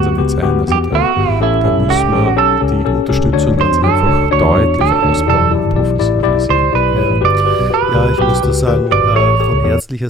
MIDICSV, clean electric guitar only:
0, 0, Header, 1, 2, 480
1, 0, Start_track
1, 0, Tempo, 483871
1, 1396, Time_signature, 4, 2, 24, 8
1, 9730, End_track
2, 0, Start_track
2, 0, Title_t, "Clean electric guitar"
2, 0, Program_c, 0, 27
2, 0, Note_on_c, 0, 66, 85
2, 153, Note_off_c, 0, 66, 0
2, 711, Note_on_c, 0, 67, 77
2, 771, Note_off_c, 0, 67, 0
2, 943, Note_on_c, 0, 66, 91
2, 1377, Note_off_c, 0, 66, 0
2, 1416, Note_on_c, 0, 64, 91
2, 1886, Note_on_c, 0, 67, 89
2, 1900, Note_off_c, 0, 64, 0
2, 2253, Note_off_c, 0, 67, 0
2, 2253, Note_on_c, 0, 66, 89
2, 2360, Note_off_c, 0, 66, 0
2, 2364, Note_on_c, 0, 69, 92
2, 2583, Note_off_c, 0, 69, 0
2, 3579, Note_on_c, 0, 72, 98
2, 3803, Note_off_c, 0, 72, 0
2, 3807, Note_on_c, 0, 69, 78
2, 4249, Note_off_c, 0, 69, 0
2, 4291, Note_on_c, 0, 73, 89
2, 4769, Note_off_c, 0, 73, 0
2, 4773, Note_on_c, 0, 69, 85
2, 5241, Note_off_c, 0, 69, 0
2, 5253, Note_on_c, 0, 69, 81
2, 5468, Note_off_c, 0, 69, 0
2, 6451, Note_on_c, 0, 72, 78
2, 6690, Note_off_c, 0, 72, 0
2, 6697, Note_on_c, 0, 71, 96
2, 7180, Note_off_c, 0, 71, 0
2, 7191, Note_on_c, 0, 74, 106
2, 7667, Note_off_c, 0, 74, 0
2, 7676, Note_on_c, 0, 71, 87
2, 8149, Note_off_c, 0, 71, 0
2, 8149, Note_on_c, 0, 67, 74
2, 8356, Note_off_c, 0, 67, 0
2, 8850, Note_on_c, 0, 74, 100
2, 9085, Note_off_c, 0, 74, 0
2, 9089, Note_on_c, 0, 73, 106
2, 9730, Note_off_c, 0, 73, 0
2, 9730, End_track
0, 0, End_of_file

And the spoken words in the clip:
es ja nicht sein. Also da, da müssen wir die Unterstützung ganz einfach deutlich ausbauen und professionalisieren. Ja, ja ich muss da sagen, äh, von ärztlicher